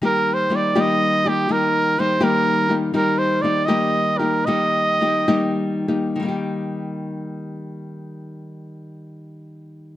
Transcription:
<<
  \new Staff \with { instrumentName = "Trumpet" } { \time 6/8 \key ees \major \tempo 4. = 76 bes'8 c''8 d''8 ees''4 g'8 | bes'4 c''8 bes'4 r8 | bes'8 c''8 d''8 ees''4 bes'8 | ees''2 r4 |
r2. | r2. | }
  \new Staff \with { instrumentName = "Nylon-string guitar" } { \time 6/8 \key ees \major <ees g bes ees' g'>4 <g bes ees' g'>8 <ees g bes ees' g'>4 <bes ees' g'>8 | <ees g bes ees' g'>4 <g bes ees' g'>8 <ees g bes ees' g'>4 <bes ees' g'>8 | <ees g bes ees' g'>4 <g bes ees' g'>8 <ees g bes ees' g'>4 <bes ees' g'>8 | <ees g bes ees' g'>4 <g bes ees' g'>8 <ees g bes ees' g'>4 <bes ees' g'>8 |
<ees g bes ees' g'>2.~ | <ees g bes ees' g'>2. | }
>>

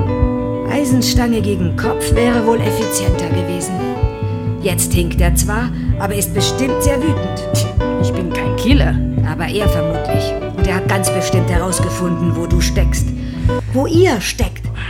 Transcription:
<<
  \new Staff \with { instrumentName = "Steel-string acoustic guitar" } { \time 12/8 \key d \major \tempo 4. = 124 <d' b'>1~ <d' b'>4 r8 <d' a'>8~ | <d' a'>8 <e' cis''>8 <d' b'>4 <cis' a'>8 <d' b'>4 <cis' a'>8 <cis' a'>4 <a fis'>8 <b g'>8 | <cis' a'>1 r2 | r4. <b g'>4 <d' b'>4 <d' b'>8 <fis' d''>4. <fis' d''>8 |
<d' b'>4 <e' cis''>8 <d' b'>4 r2. <a' d''>8~ | <a' d''>8 <a' fis''>8 <g' e''>4 <fis' d''>8 <g' e''>4 <fis' d''>8 <fis' d''>4 <cis' a'>8 <d' b'>8 | <e' cis''>1 r4. <d' b'>8 | }
  \new Staff \with { instrumentName = "Clean electric guitar" } { \time 12/8 \key d \major << { r8 b8 d'8 fis'8 d'8 b4 b8 d'2 | r8 e'8 d'8 e'8 e'8 d'4 e'2~ e'8~ | e'8 cis'8 b8 cis'8 e'8 b4 cis'8 b8 cis'4 b8 | <e g d'>8 d'8 g8 d'8 d'8 g4 d'8 g2 |
<d b d' fis'>8 d'8 b4 fis'8 b4 d'8 b2 | <a d' e'>8 e'8 d'8 e'8 e'8 d'4 e'8 d'8 e'8 e'8 d'8 | r8 cis'8 b8 cis'8 e'8 b4 cis'8 b8 cis'8 e'8 b8 | } \\ { b,4 d4 fis,4 b,4 d8 a,8 b,8 cis8 | d4 a4 a,4 d4 a8 d8 cis8 b,8 | a,4 e4 e,4 a,4 e4 e,4 | g,4 e4 g,4 g,4 e8 fis,8 g,8 a,8 |
b,4 d4 fis,4 b,4 d8 a,8 b,8 cis8 | d4 a2 d4 a4 a,4 | a,4 e4 e,4 a,2 e,4 | } >> }
>>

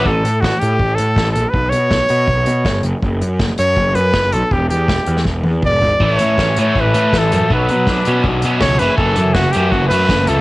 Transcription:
<<
  \new Staff \with { instrumentName = "Trumpet" } { \time 4/4 \key fis \phrygian \tempo 4 = 161 a'4 fis'8 g'4 a'4 a'8 | b'8 cis''2. r8 | r4. cis''4 b'4 a'8 | g'8 g'4. r4 d''4 |
cis''4. cis''8 b'4 a'4 | b'2 r4 cis''8 b'8 | a'4 fis'8 g'8 fis'8 b'4 a'8 | }
  \new Staff \with { instrumentName = "Overdriven electric guitar" } { \clef bass \time 4/4 \key fis \phrygian r1 | r1 | r1 | r1 |
e8 e8 cis'8 a8 e8 a8 e8 a8 | fis8 fis8 d'8 cis'8 fis8 cis'8 fis8 e8 | e8 e8 cis'8 a8 e8 a8 e8 a8 | }
  \new Staff \with { instrumentName = "Distorted electric guitar" } { \clef bass \time 4/4 \key fis \phrygian r1 | r1 | r1 | r1 |
<a, e a>8 <a, e>8 <a, e>8 <a, e a>8 <a, e>8 <a, e a>8 <a, e>8 <a, e>8 | <b, fis b>8 <b, fis>8 <b, fis>8 <b, fis b>8 <b, fis>8 <b, fis b>8 <b, fis>8 <fis, cis fis>8 | <fis, cis fis>8 <fis, cis>8 <fis, cis>8 <fis, cis fis>8 <fis, cis>8 <fis, cis fis>8 <fis, cis>8 <fis, cis>8 | }
  \new Staff \with { instrumentName = "Picked electric bass" } { \clef bass \time 4/4 \key fis \phrygian a,,8 a,8 a,,16 r16 a,8 a,,8 a,8 a,,8 bes,,16 r16 | b,,8 b,8 b,,16 r16 b,8 b,,8 b,8 g,,8 fis,,16 r16 | fis,,8 fis,8 fis,,16 r16 fis,8 fis,,8 fis,8 fis,,8 b,,16 r16 | e,,8 e,8 e,,16 r16 e,8 e,,8 e,8 e,,8 gis,,16 r16 |
a,,8 a,8 a,,16 r16 a,8 a,,8 a,8 a,,8 fis,16 r16 | b,,8 b,8 b,,16 r16 b,8 b,,8 b,8 cis,8 fis,,16 r16 | fis,,8 fis,8 fis,,16 r16 fis,8 fis,,8 fis,8 fis,,8 cis,16 r16 | }
  \new DrumStaff \with { instrumentName = "Drums" } \drummode { \time 4/4 bd8 hh8 <bd sn>8 hh8 bd8 hh8 <bd sn>8 hh8 | bd8 hh8 <bd sn>8 hh8 bd8 hh8 <bd sn>8 hh8 | bd8 hh8 <bd sn>8 hh8 bd8 hh8 <bd sn>8 hh8 | bd8 hh8 <bd sn>8 hh16 sn16 <bd sn>8 tommh8 <bd toml>8 tomfh8 |
bd8 hh8 <bd sn>8 hh8 bd8 hh8 <bd sn>8 hh8 | bd8 hh8 <bd sn>8 hh8 bd8 hh8 <bd sn>8 hh8 | bd8 hh8 <bd sn>8 hh8 bd8 hh8 <bd sn>8 hh8 | }
>>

